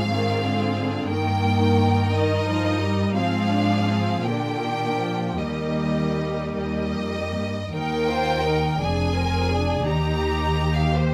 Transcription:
0.00 1.06 G#2 soft
0.00 1.05 F5 medium
0.10 0.43 D#3 medium
0.10 1.10 C4 soft
0.10 1.11 F4 soft
0.10 1.09 G#4 soft
0.43 0.76 D3 soft
0.77 1.10 D3 medium
1.09 3.12 G2 soft
1.09 2.11 D#3 soft
1.09 2.12 A#3 medium
1.09 3.12 D#4 soft
1.09 3.16 A#4 soft
1.09 2.10 G5 medium
2.12 2.46 D#3 medium
2.12 3.16 D#4 medium
2.12 3.16 D#5 medium
2.46 2.80 F3 soft
2.81 3.16 G3 soft
3.15 4.22 G#2 soft
3.15 4.24 F3 medium
3.15 3.50 C4 medium
3.15 4.23 C4 soft
3.15 4.23 G#4 medium
3.15 4.23 F5 medium
3.51 3.88 D4 medium
3.87 4.24 C4 soft
4.24 5.36 A#2 soft
4.24 4.61 D3 soft
4.24 5.37 A#3 soft
4.24 5.39 D4 soft
4.24 5.37 G4 soft
4.24 5.38 G5 medium
4.61 4.99 D#3 soft
4.99 5.38 F3 soft
5.37 6.48 D#2 soft
5.37 7.52 G3 soft
5.37 7.48 A#3 soft
5.37 7.48 D#4 soft
5.37 7.48 G4 soft
5.37 6.55 D#5 soft
6.56 6.93 D#2 soft
6.56 7.69 D#5 medium
6.95 7.35 F2 soft
7.34 7.73 G2 soft
7.72 8.77 D#2 soft
7.72 8.07 D#4 soft
7.72 8.07 A#4 medium
7.72 8.78 A#4 soft
7.72 8.81 G5 medium
8.09 8.46 F4 medium
8.09 8.45 C5 medium
8.45 8.80 D#4 soft
8.45 8.81 A#4 medium
8.80 9.86 F1 soft
8.80 9.86 F2 soft
8.80 9.15 D4 soft
8.80 9.84 G#4 soft
8.80 9.16 G#4 soft
8.80 9.86 G#5 medium
9.14 9.49 C4 medium
9.14 9.51 A#4 medium
9.50 9.86 D4 medium
9.50 9.86 G#4 soft
9.85 11.14 D#2 soft
9.85 11.14 D#2 medium
9.85 10.95 D#4 soft
9.85 10.93 G4 soft
9.85 10.96 G4 medium
9.85 10.76 A#5 medium
10.77 10.96 F5 medium
10.95 11.14 G4 soft
10.95 11.14 C5 medium

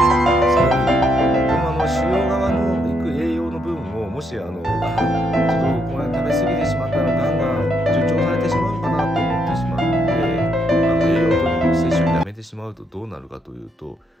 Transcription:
0.00 0.61 D2 medium
0.00 0.25 B3 medium
0.00 0.25 F4 medium
0.00 0.11 G5 medium
0.00 0.11 A5 medium
0.00 0.10 B5 loud
0.00 0.11 C6 loud
0.10 0.26 G5 medium
0.10 0.27 B5 medium
0.26 0.56 B3 medium
0.26 0.55 F4 medium
0.26 0.40 D5 medium
0.26 0.43 F5 loud
0.42 0.57 B4 medium
0.42 0.58 D5 medium
0.57 0.88 C2 medium
0.57 0.72 C5 medium
0.57 0.71 E5 medium
0.71 0.87 E5 medium
0.71 0.88 G5 medium
0.87 1.17 C4 medium
0.87 1.18 E4 medium
0.87 1.03 D5 medium
0.87 1.04 F5 loud
1.02 1.19 E5 medium
1.02 1.19 G5 medium
1.18 1.48 A3 soft
1.18 1.49 C4 medium
1.18 1.49 E4 medium
1.18 1.34 D5 medium
1.18 1.35 F5 medium
1.34 1.50 C5 medium
1.34 1.50 E5 medium
1.49 1.81 D2 medium
1.49 1.79 F5 medium
1.49 1.81 A5 medium
1.80 2.12 B3 soft
1.80 2.12 D4 medium
1.80 1.94 E5 medium
1.80 1.97 G5 medium
1.96 2.13 C5 medium
1.96 2.14 E5 medium
2.13 2.48 B3 soft
2.13 2.47 D4 soft
2.13 2.48 D5 medium
2.13 2.50 F5 medium
2.47 4.62 E2 medium
2.47 4.63 G#3 soft
2.47 4.64 B3 soft
2.47 4.47 B4 medium
2.47 4.50 E5 medium
4.65 5.00 A1 medium
4.65 4.83 A5 medium
4.82 5.00 F5 medium
4.98 5.31 E3 soft
4.98 5.30 A3 soft
4.98 5.31 C4 soft
4.98 5.16 G5 medium
5.15 5.33 F5 medium
5.33 5.64 E3 soft
5.33 5.64 A3 soft
5.33 5.64 C4 soft
5.33 5.50 E5 medium
5.49 5.65 G5 medium
5.64 5.98 A1 medium
5.64 6.14 F5 medium
5.98 6.29 D3 soft
5.98 6.29 B3 soft
5.98 6.29 D4 soft
6.13 6.31 E5 medium
6.30 6.61 D3 soft
6.30 6.61 B3 soft
6.30 6.61 D4 soft
6.30 6.47 D5 medium
6.47 6.63 F5 medium
6.61 6.94 G#1 soft
6.61 6.93 E5 medium
6.92 7.23 E3 soft
6.92 7.24 B3 soft
6.92 7.23 D4 medium
6.92 7.09 D5 medium
7.07 7.25 E5 medium
7.23 7.54 E3 soft
7.23 7.55 B3 soft
7.23 7.55 D4 soft
7.23 7.41 D5 medium
7.39 7.57 C5 medium
7.56 7.89 G#1 soft
7.56 7.73 B4 medium
7.70 7.88 E5 medium
7.86 8.18 E3 soft
7.86 8.18 B3 soft
7.86 8.18 D4 medium
7.86 8.03 D5 medium
8.01 8.19 B4 medium
8.18 8.49 E3 soft
8.18 8.50 B3 soft
8.18 8.50 D4 soft
8.18 8.36 C5 medium
8.35 8.52 B4 medium
8.52 8.85 A1 medium
8.52 8.84 B5 medium
8.84 9.14 E3 soft
8.84 9.14 C4 medium
8.84 9.14 E4 soft
8.84 9.00 A5 medium
8.99 9.16 G5 medium
9.16 9.45 E3 soft
9.16 9.46 C4 soft
9.16 9.46 E4 soft
9.16 9.32 F5 medium
9.30 9.47 A5 medium
9.47 9.79 B1 medium
9.47 9.79 G#5 medium
9.78 10.08 E3 soft
9.78 10.08 D4 soft
9.78 10.08 E4 medium
9.78 9.94 F5 medium
9.93 10.09 E5 medium
10.08 10.38 E3 soft
10.08 10.38 D4 soft
10.08 10.38 E4 medium
10.08 10.24 D5 medium
10.23 10.39 F5 medium
10.38 10.69 A1 medium
10.38 10.54 E5 medium
10.53 10.69 C5 medium
10.69 10.99 E3 soft
10.69 10.99 C4 medium
10.69 10.99 E4 medium
10.69 10.85 D5 medium
10.83 11.00 E5 medium
11.01 11.30 E3 medium
11.01 11.30 C4 soft
11.01 11.30 E4 medium
11.01 11.17 D5 loud
11.16 11.31 B4 medium
11.31 11.61 E2 medium
11.31 11.46 C5 medium
11.46 11.61 F5 medium
11.61 11.90 E3 soft
11.61 11.91 C4 medium
11.61 11.91 E4 medium
11.61 11.93 E5 medium
11.91 12.21 E3 medium
11.91 12.21 C4 medium
11.91 12.21 E4 medium
11.91 12.08 D5 medium
12.07 12.22 A5 medium

